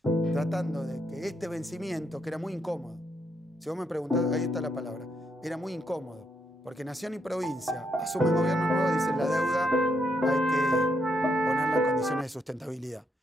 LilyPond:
<<
  \new Staff \with { instrumentName = "Muted trumpet" } { \time 4/4 \key a \minor \tempo 4 = 59 r1 | r1 | a'4 c''8. b'16 c''8. a'4 g'16 | }
  \new Staff \with { instrumentName = "Upright piano" } { \time 4/4 \key a \minor << { r1 | r2. r16 a''16 g''16 f''16~ | f''16 r2. r8. | } \\ { <c' a' b'>1 | <d' f' b'>1 | <c' a' b'>8 <c' a' c''>8 <c' a' c''>8 <c' a' b'>8 <c' a' c''>8 <c' a' b'>8 <c' a' d''>8 <c' a' b'>8 | } >> }
  \new Staff \with { instrumentName = "Upright piano" } { \clef bass \time 4/4 \key a \minor <a, e>1 | <b, b>1 | <a, e>4. r2 r8 | }
>>